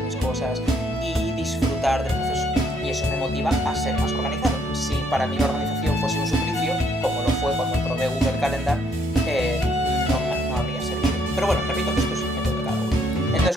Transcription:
Already playing: E4 A4
0.00 G#1 B3 E4
0.15 C#5
0.19 A1 A3 B3 E4 A4 B4, kick, closed hi-hat
0.44 A1 B3 E4 A4
0.67 A2 A3 B3 E4 A4 E5, kick, snare, closed hi-hat
0.91 B1 B3 E4 A4
1.14 A2 A3 B3 E4 A4, kick, closed hi-hat
1.40 E2 B3
1.60 A1 A3 B3 E4 E5, kick, snare, closed hi-hat
1.65 A4
1.85 C#2 B3 E4 A4
2.07 D2 D3 F#3 A3 F#4 F#5, kick, closed hi-hat
2.11 A4
2.33 D2 D4 F#4 A4
2.37 A3
2.54 D3 F#3 E5, kick, snare, closed hi-hat
2.59 A3 F#4 A4
2.77 D2 D4 E5
2.81 A3 F#4 A4
3.04 D3 F#3 A3 F#4 A4, kick, closed hi-hat
3.28 D2 A3
3.48 F#2 D3 F#3 D4 F#5, kick, snare, closed hi-hat
3.53 A3 F#4 A4
3.74 D2 A3 F#4 A4
3.96 D2 D3 D5, kick, closed hi-hat
4.00 F#3 A3 F#4 A4
4.21 A3 D4 F#4 A4
4.43 D3 F#3 A3 F#4 D5, kick, snare, closed hi-hat
4.48 A4
4.68 D2 A3 D4 F#4 A4
4.91 D3 F#3 A3 F#4 A4, kick, closed hi-hat
5.16 F#2 A3
5.36 D2 D3 F#3 A3 D4 F#4 A4 F#5, kick, snare, closed hi-hat
5.61 G#1 A3 F#4 A4
5.84 A1 E3 A3 B3 E4 A4 A5, kick, closed hi-hat
6.08 A1 B3 E4 A4, open hi-hat
6.32 A2 A3 B3 E4 A4 A5, kick, snare, closed hi-hat
6.54 A1 B3 E4 A4 F#5, open hi-hat
6.78 A2 A3 B3 E4 E5, kick, closed hi-hat
6.82 A4
7.02 A1 E3 F#5, open hi-hat
7.27 B1 A3 B3 E4 A4, kick, snare, closed hi-hat
7.50 G#1 E3 B3 E4 A4, open hi-hat
7.73 A1 E3 A3 B3 E4 A4 E5, kick, closed hi-hat
7.97 A1 E4 A4 E5, open hi-hat
8.01 B3
8.21 A2 A3 B3 E4 A4, kick, snare, closed hi-hat
8.44 B1 B3 E4 A4, open hi-hat
8.68 A2 A3 B3 E4 A4, kick, closed hi-hat
8.91 E2 E3, open hi-hat
9.15 A1 A3 B3 E4 A4 E5, kick, snare, closed hi-hat
9.39 C#2 E3 B3 E4 A4, open hi-hat
9.61 D2 D3 F#3 A3 F#4 F#5, kick, closed hi-hat
9.65 A4
9.85 D2 A3 F#4 A4, open hi-hat
10.07 D3 F#3 A3 D4 F#4 E5, kick, snare, closed hi-hat
10.11 A4
10.32 D2 A3 F#4 A4, open hi-hat
10.55 D3 F#3 A3 D4 F#4 A4 D5, kick, closed hi-hat
10.79 D2 F#3, open hi-hat
11.03 E2 D3 F#3 A3 F#4 A4, kick, snare, closed hi-hat
11.26 D2 F#3 F#4 A4, open hi-hat
11.30 A3
11.50 D2 D3 F#3 A3 F#4 A4, kick, closed hi-hat
11.73 D2 A3 F#4 A4, open hi-hat
11.97 D3 F#3 A3 D4 F#4 A4, kick, snare, closed hi-hat
12.20 D2 A3 F#4 A4, open hi-hat
12.45 D3 F#3 A3 D4 F#4 A4, kick, closed hi-hat
12.68 A2 F#3, open hi-hat
12.92 D2 D3 F#3 A3 C#4 F#4 A4 C#5, kick, snare
13.15 F#2 F#3 D4 F#4 A4 D5, mid tom
13.19 A3
13.27 floor tom
13.39 A1 A2 E3 F#3 A3 C#4 E4 F#4 C#5 E5, kick, crash

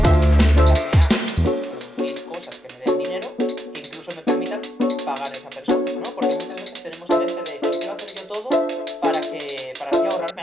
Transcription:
Already playing: D4 F4 A4 C5 E5
0.03 D2 D4 F4 A4 C5 E5, kick, closed hi-hat, ride, tambourine
0.13 tambourine
0.22 closed hi-hat, ride
0.31 snare
0.39 snare, closed hi-hat, ride, tambourine
0.49 tambourine
0.56 D4 F4 A4 C5 E5, closed hi-hat, ride
0.66 tambourine
0.75 closed hi-hat, ride, tambourine
0.92 kick, snare, closed hi-hat, ride
1.02 tambourine
1.10 snare, closed hi-hat, open hi-hat, tambourine
1.28 closed hi-hat, ride, tambourine
1.37 E2, tambourine
1.44 B3 D4 F#4 A4 C#5, closed hi-hat, tambourine
1.63 closed hi-hat
1.81 closed hi-hat, tambourine
1.97 B3 D4 F#4 A4 C#5, closed hi-hat
2.07 tambourine
2.16 closed hi-hat, tambourine
2.34 closed hi-hat
2.43 tambourine
2.52 closed hi-hat, tambourine
2.69 closed hi-hat
2.85 B3 D4 F#4 A4 C#5, closed hi-hat, tambourine
3.05 closed hi-hat
3.22 closed hi-hat, tambourine
3.38 B3 D4 F#4 A4 C#5, closed hi-hat
3.49 tambourine
3.57 closed hi-hat, tambourine
3.75 closed hi-hat
3.84 tambourine
3.93 closed hi-hat, tambourine
4.10 closed hi-hat
4.27 B3 D4 F#4 A4 C#5, closed hi-hat, tambourine
4.46 closed hi-hat
4.63 closed hi-hat, tambourine
4.80 B3 D4 F#4 A4 C#5, closed hi-hat
4.90 tambourine
4.99 closed hi-hat, tambourine
5.16 closed hi-hat
5.25 tambourine
5.34 closed hi-hat, tambourine
5.52 closed hi-hat
5.68 B3 D4 F#4 A4 C#5, closed hi-hat, tambourine
5.87 closed hi-hat
6.05 closed hi-hat, tambourine
6.21 B3 D4 F#4 A4 C#5, closed hi-hat
6.31 tambourine
6.40 closed hi-hat, tambourine
6.57 closed hi-hat
6.66 tambourine
6.75 closed hi-hat, tambourine
6.93 closed hi-hat
7.09 D4 F4 A4 C5 E5, closed hi-hat, tambourine
7.28 closed hi-hat
7.46 closed hi-hat, tambourine
7.62 D4 F4 A4 C5 E5, closed hi-hat
7.72 tambourine
7.81 closed hi-hat, tambourine
7.99 closed hi-hat
8.08 tambourine
8.17 closed hi-hat, tambourine
8.34 closed hi-hat
8.50 D4 F4 A4 C5 E5, closed hi-hat, tambourine
8.69 closed hi-hat
8.87 closed hi-hat, tambourine
9.03 D4 F4 A4 C5 E5, closed hi-hat
9.13 tambourine
9.22 closed hi-hat, tambourine
9.40 closed hi-hat
9.49 tambourine
9.58 closed hi-hat, tambourine
9.75 closed hi-hat
9.91 D4 F4 A4 C5 E5, closed hi-hat, tambourine
10.11 closed hi-hat

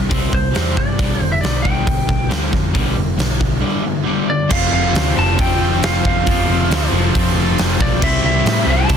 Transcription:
0.09 C2 C3 G3 C4, kick, open hi-hat
0.32 C2 C3 G3 C5, kick
0.54 E2 C3 G3 C4, snare, open hi-hat
0.76 G2 C3 G3 D5, kick, snare
0.99 B1 G2 D3 G3, kick, open hi-hat
1.20 F1 G2 D3 C5
1.32 E5
1.41 B1 G2 D3 D5, snare, open hi-hat
1.62 B1 G2 D3 G3 G5, kick
1.86 B1 G2 D3, kick, open hi-hat
2.07 B1 G2 D3, kick
2.29 D2 G2 D3 G3, snare, open hi-hat
2.51 F2 G2 D3, kick, snare
2.73 B1 G2 D3 G3, kick, open hi-hat
2.96 F1 G2 D3
3.17 B1 G2 D3, snare, open hi-hat
3.39 B1 G2 D3, kick
3.61 G2 D3 G3
3.84 G2 D3
4.06 G2 D3 G3
4.27 G2 D3 D5
4.49 F1 F2 C3 F3 A3 C4 F4 C5 F5 G5, kick, crash
4.71 F1 F5
4.93 D2, snare, open hi-hat
5.15 F1 F2 C3 F3 A5
5.36 F2 C3 F3 A3 C4 F4, kick, open hi-hat
5.41 G5
5.60 F1
5.82 F1 F5, snare, open hi-hat
6.05 F1 F5, kick
6.26 F1 F2 C3 F3 A3 C4 F4 A5, kick, open hi-hat
6.48 F1
6.70 D2, snare, open hi-hat
6.91 F1 C3 F3
6.96 F2
7.13 F2 C3 F3 A3 C4 F4, kick, open hi-hat
7.36 F1
7.58 F1, snare, open hi-hat
7.81 B1 D5, kick
8.01 C2 C3 E3 G3 C4 E4 G4 D5 E5, kick, crash
8.23 C2 E5
8.45 A2, snare, open hi-hat
8.66 C2 C3 G3 C4
8.70 A5
8.88 C3 E3 G3 C4 E4, kick, open hi-hat

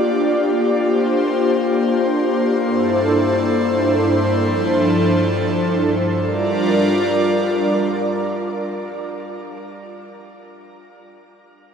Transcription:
Already playing: A#3 D4 F4 G4 D5
0.81 C5
2.61 G2 D4 E4 A4
4.41 F3 A4
6.22 G3 D4 F4 A#4 D5

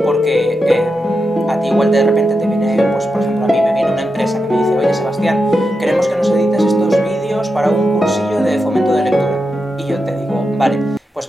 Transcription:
Already playing: D#3 B4 C#5
0.00 A4
0.35 B4
0.61 C#5
0.70 E3 B4
1.03 G#3
1.36 E4
1.71 G#3 G#4
2.05 E4
2.42 G#3
2.78 C#3 C#5
3.14 G#3
3.48 G#3 E4 E5
3.83 C#3 D#5
4.16 A3
4.50 A3 F#4
4.83 C#3 C#5
5.18 G#3
5.52 G#3 E4 B4
5.86 C3 C5
6.22 G#3
6.58 G#3 D#4
6.92 C#3 C#5
7.30 G#3
7.65 G#3 E4
8.01 G#2 D#5
8.38 C4
8.74 C4 F#4
9.12 C#3 C#5
9.53 C#4
9.89 E4
10.29 G#3
10.65 C#4

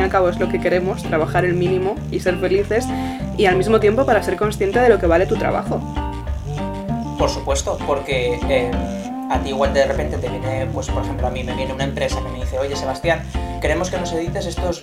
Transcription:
0.12 G1, cowbell, long guiro
0.28 A#3
0.43 A#3 D4 G4, cowbell, high conga, short guiro
0.59 short guiro
0.74 D2 G3, cowbell, low conga, long guiro
0.89 F3
1.04 A#1 D3 A#3 D4 G4, cowbell, high conga, low timbale, short guiro
1.19 D3, short guiro
1.35 G1, cowbell, low conga, long guiro
1.65 A#3 D4 G4, cowbell, high conga, short guiro
1.82 short guiro
1.96 D2, cowbell, low conga, long guiro
2.12 high conga
2.27 A#1 A#3 D4 G4, cowbell, high conga, low timbale, short guiro
2.43 short guiro
2.58 F1, cowbell, long guiro
2.73 C4
2.89 C4 F4 A4, cowbell, high conga, short guiro
3.05 short guiro
3.20 C2 G3, cowbell, low conga, long guiro
3.35 F3
3.50 A1 D3 C4 F4 C5, cowbell, high conga, low timbale, short guiro
3.65 C3, short guiro
3.80 F1, cowbell, long guiro
4.12 C4 F4 A4, cowbell, high conga, short guiro
4.28 short guiro
4.42 C2, cowbell, low conga, long guiro
4.73 A1 C4 F4 A4, cowbell, high conga, low conga, short guiro
4.89 short guiro
5.04 G1, bombo low, cowbell, long guiro
5.21 D3
5.35 G3 D4 G4 A#4, bombo rim, cowbell, high conga, short guiro
5.51 short guiro
5.66 D2 A#3, cowbell, low conga, long guiro
5.81 D4, high conga
5.96 A#1 D4 G4 A#4, bombo low, bombo rim, cowbell, high conga, short guiro
6.12 short guiro
6.27 G1, bombo low, cowbell, long guiro
6.43 D3
6.57 G3 D4 G4 A#4, bombo rim, cowbell, high conga, short guiro
6.74 short guiro
6.88 D2 A#3, cowbell, low conga, long guiro
7.04 D4
7.19 A#1 D4 G4 A#4, bombo low, bombo rim, cowbell, high conga, low conga, low timbale, short guiro
7.35 short guiro
7.50 F1, bombo low, cowbell, long guiro
7.80 C4 F4 A4, bombo rim, cowbell, high conga, short guiro
7.96 short guiro
8.12 C2, cowbell, low conga, long guiro
8.28 D4
8.41 A1 C4 F4 A4, bombo low, bombo rim, cowbell, high conga, low timbale, short guiro
8.58 short guiro
8.73 F2 G3 C4 F4 A4, bombo low, high conga, high timbale, long guiro
9.05 C4
9.34 F2 C4 F4 A4, bombo low, high conga, high timbale, long guiro
9.50 A3
9.64 F2 C4 F4 A4, bombo low, high conga, high timbale, long guiro
9.83 D2
9.95 G1, bombo low, cowbell, long guiro
10.13 F2
10.26 G2 D4 G4 A#4, bombo rim, cowbell, high conga, short guiro
10.42 A2, short guiro
10.57 D2, cowbell, low conga, long guiro
10.73 G2
10.88 A#1 G2 D4 G4 A#4, bombo low, bombo rim, cowbell, high conga, short guiro
11.03 short guiro
11.19 G1 D2, bombo low, cowbell, long guiro
11.49 D4 G4 A#4, bombo rim, cowbell, high conga, short guiro
11.65 short guiro
11.80 D2, cowbell, low conga, long guiro
12.11 A#1 D4 G4 C5, bombo low, bombo rim, cowbell, high conga, short guiro
12.27 short guiro
12.42 F1, bombo low, cowbell, long guiro
12.57 bombo rim
12.72 C4 F4 A4, bombo rim, cowbell, high conga, short guiro
12.88 short guiro
13.03 C2, cowbell, low conga, long guiro
13.34 A1 C4 F4 A4, bombo low, bombo rim, cowbell, high conga, short guiro
13.49 short guiro
13.65 F1, bombo low, cowbell, long guiro
13.80 bombo rim
13.95 C4 F4 A4, bombo rim, cowbell, high conga, short guiro
14.11 short guiro
14.26 C2, cowbell, low conga, long guiro
14.43 high conga
14.57 F1 C4 F4 A4, bombo low, bombo rim, cowbell, short guiro

